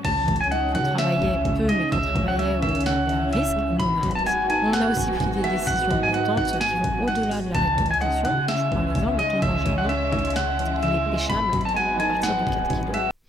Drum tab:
CC |x-----------------------------------------------------------------------------------------------|------------------------------------------------------------------------------------------------|------------------------------------------------------------------------------------------------|------------------------------------------------------------------------------------------------|
HH |x-----------x---x---x---x-----------x-----------x-----------------------x-----------x-----------|x-----------x-----------x-----------x--x--x--x--x-----------x-----------x-----------------------|x-----------x---x---x---x-----------x-----------x-----------------------x-----------x-----------|x-----------x-----------x-----------x---x---x---x-----------x-----------x---x---x---o-----------|
SD |------------------------------------------------o-----------------------------------------------|------------------------------------------------o-----------------------------------------------|------------------------------------------------o-----------------------------------------------|------------------------------------------------o-----------------------------------------------|
BD |o-----------o-----------------------------------------------o-----------o-----------------------|o-----------o-----------------------o-----------------------------------------------------------|o-----------o-----------------------------------------------o-----------o-----------------------|o-----------o-----------------------o-----------------------o-----------------------------------|

CC |------------------------------------------------------------------------------------------------|------------------------------------------------------------------------------------------------|------------------------------------------------------------------------------------------------|
HH |x-----------x---x---x---x-----------x-----------x-----------------------x-----------x-----------|x-----------x-----------x-----------x--x--x--x--x-----------x-----------x-----------------------|x-----------x---x---x---x-----------x-----------x-----------------------x-----------x-----------|
SD |------------------------------------------------o-----------------------------------------------|------------------------------------------------o-----------------------------------------------|------------------------------------------------o-----------------------------------------------|
BD |o-----------o-----------------------------------------------o-----------o-----------------------|o-----------o-----------------------o-----------------------------------------------------------|o-----------o-----------------------------------------------o-----------o-----------------------|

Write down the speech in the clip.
euh, qu'on travaillait peu, mais qu'on travaillait où on avait un risque, et nous on arrête. On a aussi pris des décisions importantes qui vont au-delà de la réglementation. Je prends un exemple, le thon blanc germont, il est pêchable à partir de 4 kg,